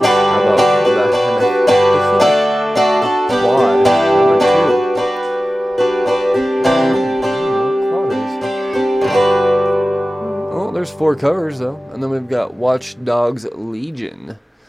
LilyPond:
\new Staff \with { instrumentName = "Twelve-string acoustic guitar" } { \time 4/4 \key g \major \tempo 4 = 104 <g, d g d' fis' b'>4 <g, d g d' fis' b'>8 <g d' fis' b'>8 <g d' fis' b'>8 <g d' fis' b'>8 <g, d g d' fis' b'>4 | <d a d' fis' a'>4 <d a d' fis' a'>8 <d' fis' a'>8 <g b d' g'>8 <g b d' g'>8 <g, e g b d' g'>4 | <g, d g d' fis' b'>8 <g d' fis' b'>8 <g d' fis' b'>4. <g d' fis' b'>8 <g d' fis' b'>8 <g c' d' g'>8 | <c e g c' d' g'>8 <g c' d' g'>8 <g c' d' g'>4. <g c' d' g'>8 <g c' d' g'>8 <g c' d' g'>8 |
<g, d g d' fis' b'>1~ | <g, d g d' fis' b'>1 | }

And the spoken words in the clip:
How about Behemoth? Behemoth Quad number two. Alright, I don't know what quad is. Oh, there's four covers though. And then we've got Watch Dogs Legion